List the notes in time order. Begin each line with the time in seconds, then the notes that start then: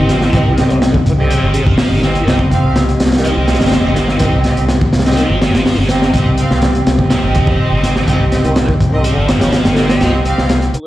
Already playing: C4 G4 D#5
0.00 G1
0.09 A#3, snare, closed hi-hat
0.21 snare
0.33 C2 C3 C4 G4 D#5, kick, closed hi-hat
0.58 C4 G4 D#5, snare, closed hi-hat
0.70 C2, closed hi-hat
0.82 snare, closed hi-hat
0.94 kick
1.06 C2, kick, closed hi-hat
1.19 C4 G4 D#5
1.30 F3, closed hi-hat
1.43 G1 D#3
1.54 A#2, closed hi-hat
1.66 G1 F3, kick
1.78 snare, open hi-hat
1.92 G1 A#2
2.03 A#3 C4 G4 D#5, snare, closed hi-hat
2.15 closed hi-hat
2.27 C2 C3 C4 G4 D#5, snare, closed hi-hat
2.39 kick
2.51 C4 G4 F5, kick, closed hi-hat
2.64 C2
2.76 snare, closed hi-hat
2.89 closed hi-hat
3.00 C2, snare, closed hi-hat
3.05 snare, closed hi-hat
3.12 C4 G4 D#5, snare, closed hi-hat
3.18 snare, closed hi-hat
3.24 F3, closed hi-hat
3.37 C2 D#3
3.48 A#2, snare, closed hi-hat
3.54 snare, closed hi-hat
3.61 G1 F3, snare, closed hi-hat
3.66 snare, closed hi-hat
3.72 snare, closed hi-hat
3.85 G1 A#2
3.96 A#3, snare, closed hi-hat
4.08 snare
4.19 C2 C3 C4 G4 D#5 G5, kick, closed hi-hat
4.44 C4 G4 D#5, snare, closed hi-hat
4.57 C2, closed hi-hat
4.69 snare, closed hi-hat
4.81 kick
4.93 C2, snare, closed hi-hat
4.99 snare, closed hi-hat
5.06 C4 G4 D#5, snare, closed hi-hat
5.11 snare, closed hi-hat
5.17 F3, closed hi-hat
5.30 G1 D#3
5.42 A#2, snare, closed hi-hat
5.54 G1 F3, snare, closed hi-hat
5.66 snare, open hi-hat
5.78 G1 A#2
5.89 A#3 C4 G4 D#5, snare, closed hi-hat
6.02 snare
6.14 C2 C3 C4 G4 D#5, kick, closed hi-hat
6.38 C4 G4 F5, closed hi-hat
6.51 C2, snare
6.62 snare, closed hi-hat
6.75 closed hi-hat
6.86 C2, snare, closed hi-hat
6.99 C4 G4 D#5, kick
7.10 F3, snare, closed hi-hat
7.24 G1 D#3
7.34 A#2, kick, closed hi-hat
7.47 G1 F3, kick
7.72 G1 A#2
7.83 A#3, snare, closed hi-hat
7.96 snare
8.07 C2 C3 C4 G4 D#5, kick, closed hi-hat
8.31 C4 G4 D#5, snare, closed hi-hat
8.44 C2, closed hi-hat
8.56 snare, closed hi-hat
8.68 kick
8.80 C2, kick, closed hi-hat
8.92 C4 G4 D#5
9.04 F3, closed hi-hat
9.17 G1 D#3
9.28 A#2, snare, closed hi-hat
9.41 G1 F3, snare, closed hi-hat
9.53 snare, closed hi-hat
9.65 G1 A#2, snare, closed hi-hat
9.77 A#3 C4 G4 D#5, snare, closed hi-hat
9.89 snare, closed hi-hat
10.01 C2 C3 C4 G4 D#5, snare, closed hi-hat
10.25 C4 G4 F5, closed hi-hat
10.38 C2, snare
10.49 snare, closed hi-hat
10.62 closed hi-hat
10.74 C2, closed hi-hat